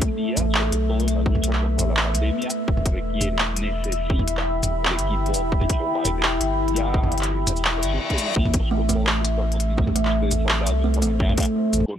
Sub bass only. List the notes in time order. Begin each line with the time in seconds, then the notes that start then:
0.37 A1
0.72 B1
1.79 A1
2.14 C2
2.68 E1
3.21 E1
4.63 E1
4.98 G1
5.34 E1
6.05 E1
6.40 G1
7.47 E1
7.83 G1
8.36 A1
8.89 A1
10.31 A1
10.67 C2
11.02 A1
11.73 A1